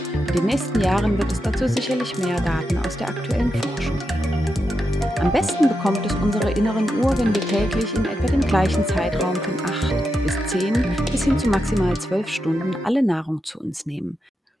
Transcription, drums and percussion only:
0.05 closed hi-hat
0.28 closed hi-hat, percussion blips
0.37 closed hi-hat
0.52 closed hi-hat
0.58 closed hi-hat
0.60 closed hi-hat
0.65 closed hi-hat
0.68 closed hi-hat
0.75 closed hi-hat, percussion blips
0.81 kick, closed hi-hat, percussion blips
0.84 percussion blips
0.89 percussion blips
0.91 percussion blips
0.98 closed hi-hat
1.21 closed hi-hat, percussion blips
1.30 closed hi-hat
1.45 kick, closed hi-hat
1.54 percussion blips
1.77 snare, closed hi-hat
1.91 closed hi-hat
2.00 percussion blips
2.14 closed hi-hat
2.17 closed hi-hat
2.19 closed hi-hat
2.21 closed hi-hat
2.23 closed hi-hat
2.31 closed hi-hat
2.34 closed hi-hat
2.38 closed hi-hat
2.47 percussion blips
2.70 kick, closed hi-hat
2.84 closed hi-hat, percussion blips
3.07 closed hi-hat
3.31 kick, closed hi-hat
3.63 snare, closed hi-hat
3.77 closed hi-hat, percussion blips
4.00 closed hi-hat
4.09 closed hi-hat, percussion blips
4.24 closed hi-hat
4.47 closed hi-hat
4.56 kick, closed hi-hat
4.70 closed hi-hat
4.79 percussion blips
4.93 closed hi-hat
5.02 closed hi-hat
5.17 kick, closed hi-hat, percussion blips
5.49 snare
5.63 closed hi-hat, percussion blips
5.86 closed hi-hat
5.95 closed hi-hat
6.10 closed hi-hat, percussion blips
6.33 closed hi-hat
6.42 kick, closed hi-hat, percussion blips
6.56 closed hi-hat
6.88 closed hi-hat, percussion blips
7.03 kick, closed hi-hat
7.09 closed hi-hat
7.12 closed hi-hat
7.16 closed hi-hat
7.19 closed hi-hat
7.35 snare, closed hi-hat, percussion blips
7.42 snare
7.49 snare, closed hi-hat
7.54 snare
7.72 closed hi-hat, percussion blips
7.81 closed hi-hat
7.96 closed hi-hat
8.28 kick, closed hi-hat
8.42 closed hi-hat
8.65 closed hi-hat, percussion blips
8.74 closed hi-hat
8.89 kick, closed hi-hat
8.98 percussion blips
9.21 closed hi-hat
9.35 closed hi-hat
9.44 percussion blips
9.59 closed hi-hat
9.67 closed hi-hat
9.82 closed hi-hat
10.05 closed hi-hat
10.14 kick, closed hi-hat
10.28 kick, closed hi-hat, percussion blips
10.31 percussion blips
10.33 percussion blips
10.35 percussion blips
10.37 percussion blips
10.41 percussion blips
10.44 percussion blips
10.48 closed hi-hat, percussion blips
10.60 closed hi-hat
10.75 kick, closed hi-hat, percussion blips
10.77 percussion blips
10.79 percussion blips
10.81 percussion blips
10.84 percussion blips
10.87 percussion blips
10.91 percussion blips
10.95 closed hi-hat, percussion blips
11.07 snare, closed hi-hat
11.21 closed hi-hat, percussion blips
11.45 closed hi-hat
11.53 closed hi-hat, percussion blips
11.68 closed hi-hat
11.77 closed hi-hat
11.96 closed hi-hat
12.14 closed hi-hat
12.23 percussion blips
12.46 closed hi-hat
12.61 closed hi-hat, percussion blips

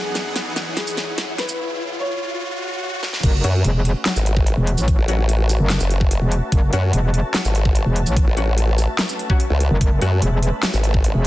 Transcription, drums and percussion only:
0.15 snare, closed hi-hat
0.36 snare, closed hi-hat
0.56 snare, closed hi-hat
0.77 snare, closed hi-hat
0.87 shaker
0.97 snare, closed hi-hat
1.18 snare, closed hi-hat
1.38 snare, closed hi-hat
1.49 shaker
3.03 snare
3.13 snare
3.23 kick, closed hi-hat, crash
3.44 closed hi-hat
3.65 closed hi-hat
3.85 closed hi-hat
4.06 snare, clap, closed hi-hat
4.16 shaker
4.26 closed hi-hat
4.37 kick
4.47 closed hi-hat
4.67 closed hi-hat
4.78 shaker
4.88 kick, closed hi-hat
5.08 closed hi-hat
5.29 closed hi-hat
5.49 closed hi-hat, shaker
5.70 snare, clap, closed hi-hat
5.80 shaker
5.91 closed hi-hat
6.01 kick
6.11 closed hi-hat
6.32 closed hi-hat
6.52 kick, closed hi-hat
6.73 closed hi-hat
6.93 closed hi-hat
7.14 closed hi-hat
7.34 snare, clap, closed hi-hat
7.45 shaker
7.55 closed hi-hat
7.65 kick
7.75 closed hi-hat
7.96 closed hi-hat
8.06 shaker
8.17 kick, closed hi-hat
8.37 closed hi-hat
8.58 closed hi-hat
8.78 closed hi-hat, shaker
8.99 snare, clap, closed hi-hat
9.09 shaker
9.19 closed hi-hat
9.30 kick
9.40 closed hi-hat
9.60 closed hi-hat
9.81 kick, closed hi-hat
10.02 closed hi-hat
10.22 closed hi-hat
10.43 closed hi-hat
10.63 snare, clap, closed hi-hat
10.74 shaker
10.84 closed hi-hat
10.94 kick
11.04 closed hi-hat

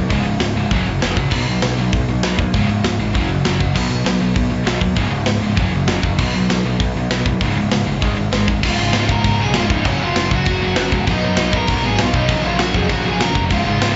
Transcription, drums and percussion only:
0.10 kick, open hi-hat
0.40 snare, open hi-hat
0.71 kick, open hi-hat
1.02 snare, open hi-hat
1.17 kick
1.31 kick, crash
1.62 snare, open hi-hat
1.92 kick, open hi-hat
2.23 snare, open hi-hat
2.39 kick
2.54 kick, open hi-hat
2.84 snare, open hi-hat
3.15 kick, open hi-hat
3.45 snare, open hi-hat
3.61 kick
3.76 kick, crash
4.06 snare, open hi-hat
4.36 kick, open hi-hat
4.67 snare, open hi-hat
4.81 kick
4.96 kick, open hi-hat
5.26 snare, open hi-hat
5.57 kick, open hi-hat
5.88 snare, open hi-hat
6.03 kick
6.19 kick, crash
6.50 snare, open hi-hat
6.80 kick, open hi-hat
7.11 snare, open hi-hat
7.26 kick
7.41 kick, open hi-hat
7.72 snare, open hi-hat
8.02 kick, open hi-hat
8.33 snare, open hi-hat
8.48 kick
8.63 kick, crash
8.93 snare, crash
9.09 kick
9.24 kick, crash
9.54 snare, crash
9.70 kick
9.85 kick, crash
10.16 snare, crash
10.31 kick
10.45 kick, crash
10.76 snare, crash
10.92 kick
11.07 kick, crash
11.37 snare, crash
11.53 kick
11.67 kick, crash
11.99 snare, crash
12.14 kick
12.29 kick, crash
12.59 snare, crash
12.74 kick
12.89 kick, crash
13.21 snare, crash
13.35 kick
13.51 kick, crash
13.82 snare, crash

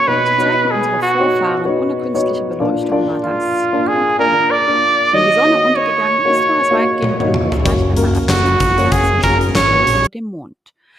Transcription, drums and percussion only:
7.02 high tom
7.20 mid tom
7.34 mid tom
7.52 floor tom
7.65 kick, closed hi-hat
7.97 closed hi-hat
8.15 closed hi-hat
8.29 snare, clap, closed hi-hat
8.46 closed hi-hat
8.60 kick, closed hi-hat
8.78 closed hi-hat
8.92 kick, closed hi-hat
9.23 kick, closed hi-hat
9.41 closed hi-hat
9.55 snare, clap, closed hi-hat
9.87 closed hi-hat
10.04 closed hi-hat

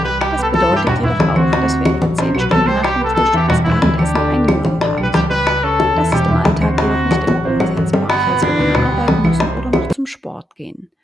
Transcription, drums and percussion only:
0.05 high bongo, high conga
0.21 high bongo, high conga, claves
0.38 high conga
0.54 high bongo, high conga
0.87 high bongo, high conga, low conga, claves
1.03 high conga, low conga
1.20 high bongo, low bongo, high conga
1.36 high conga, claves
1.53 high bongo
1.69 high bongo, high conga
1.85 high bongo, high conga, claves
2.02 high bongo, high conga
2.18 high bongo, high conga
2.35 high conga, claves
2.51 high bongo, low bongo, high conga
2.68 high bongo, high conga
2.84 high bongo, high conga, claves
3.01 high conga
3.17 high bongo, high conga
3.50 high bongo, high conga, low conga, claves
3.66 high conga, low conga
3.82 high bongo, low bongo, high conga
3.99 high conga, claves
4.15 high bongo, high conga
4.32 high bongo, high conga
4.48 high bongo, high conga, claves
4.65 high bongo, high conga
4.81 high bongo, high conga
4.98 high conga, claves
5.14 high bongo, low bongo, high conga
5.30 high bongo, high conga
5.46 high bongo, high conga, claves
5.63 high conga
5.80 high bongo, high conga
6.12 high bongo, high conga, low conga, claves
6.28 high conga, low conga
6.44 high bongo, low bongo, high conga
6.61 high conga, claves
6.78 high bongo, high conga
6.94 high bongo, high conga
7.11 high bongo, high conga, claves
7.27 high bongo, high conga
7.44 high conga
7.60 low bongo, high conga, claves
7.77 low bongo, high conga
7.93 low bongo, high conga
8.09 high bongo, high conga, claves
8.26 high conga
8.42 high bongo, high conga
8.75 high bongo, high conga, low conga, claves
8.92 high conga
9.08 high bongo, low bongo, high conga
9.24 high conga, claves
9.40 high bongo, high conga
9.57 high bongo, high conga
9.73 high bongo, high conga, claves

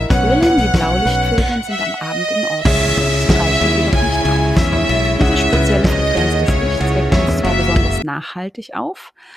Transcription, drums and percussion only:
0.10 kick, closed hi-hat
0.42 closed hi-hat, floor tom
0.58 closed hi-hat
0.74 kick, snare, closed hi-hat
1.07 closed hi-hat
1.38 kick, crash
2.65 kick, crash
2.97 floor tom, ride
3.13 ride
3.29 kick, snare, ride
3.61 ride
3.93 kick, ride
4.25 ride
4.56 kick, snare, ride
4.73 floor tom
4.89 ride
5.05 ride
5.21 kick, ride
5.53 floor tom, ride
5.69 ride
5.84 kick, snare, ride
6.17 ride
6.48 kick, ride
6.80 ride
7.12 kick, snare, ride
7.28 floor tom
7.44 ride
7.60 ride
7.76 kick, ride

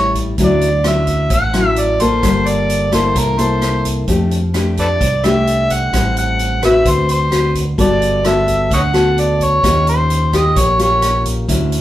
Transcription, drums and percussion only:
0.15 kick, closed hi-hat
0.38 kick, closed hi-hat
0.61 closed hi-hat
0.84 cross-stick, closed hi-hat
1.07 kick, closed hi-hat
1.30 kick, closed hi-hat
1.53 cross-stick, closed hi-hat
1.76 closed hi-hat
2.00 kick, closed hi-hat
2.23 kick, cross-stick, closed hi-hat
2.46 closed hi-hat
2.70 closed hi-hat
2.92 kick, cross-stick, closed hi-hat
3.15 kick, closed hi-hat
3.38 closed hi-hat
3.62 cross-stick, closed hi-hat
3.85 kick, closed hi-hat
4.08 kick, closed hi-hat
4.31 closed hi-hat
4.54 cross-stick, closed hi-hat
4.77 kick, closed hi-hat
5.01 kick, closed hi-hat
5.24 cross-stick, closed hi-hat
5.47 closed hi-hat
5.70 kick, closed hi-hat
5.93 kick, cross-stick, closed hi-hat
6.17 closed hi-hat
6.39 closed hi-hat
6.62 kick, cross-stick, closed hi-hat
6.85 kick, closed hi-hat
7.09 closed hi-hat
7.32 cross-stick, closed hi-hat
7.55 kick, closed hi-hat
7.78 kick, closed hi-hat
8.02 closed hi-hat
8.24 cross-stick, closed hi-hat
8.48 kick, closed hi-hat
8.71 kick, closed hi-hat
8.94 cross-stick, closed hi-hat
9.18 closed hi-hat
9.40 kick, closed hi-hat
9.63 kick, cross-stick, closed hi-hat
9.87 closed hi-hat
10.10 closed hi-hat
10.33 kick, cross-stick, closed hi-hat
10.56 kick, closed hi-hat
10.79 closed hi-hat
11.02 cross-stick, closed hi-hat
11.25 kick, closed hi-hat
11.49 kick, closed hi-hat
11.72 closed hi-hat

